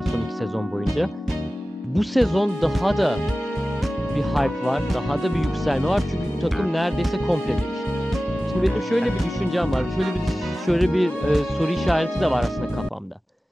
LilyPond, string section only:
\new Staff \with { instrumentName = "String section" } { \time 4/4 \key dis \phrygian \tempo 4 = 112 <dis' dis''>8 r4 <dis' dis''>8 r16 <dis' dis''>8 r4 r16 | <ais gis' dis''>1 | <b fis' cis''>2 <b ais' dis''>2 | <ais gis' dis''>1 |
<dis' cis'' fis''>2 <fis' dis'' ais''>2 | <dis' cis'' gis''>1 | }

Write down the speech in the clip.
son iki sezon boyunca. Bu sezon daha da bir hype var. Daha da bir yükselme var. Çünkü takım neredeyse komple değişti. Şimdi benim şöyle bir düşüncem var. Şöyle bir şöyle bir e, soru işareti de var aslında kafamda.